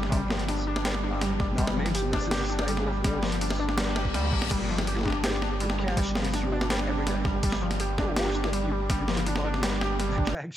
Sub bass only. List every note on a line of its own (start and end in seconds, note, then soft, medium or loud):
0.00 0.11 G1 loud
0.12 1.57 G1 loud
1.58 3.03 G1 loud
3.04 4.16 G1 loud
4.14 4.34 D2 medium
4.33 4.49 A#1 medium
4.51 5.96 G1 loud
5.97 7.42 G1 loud
7.43 8.89 G1 loud
8.90 10.35 G1 loud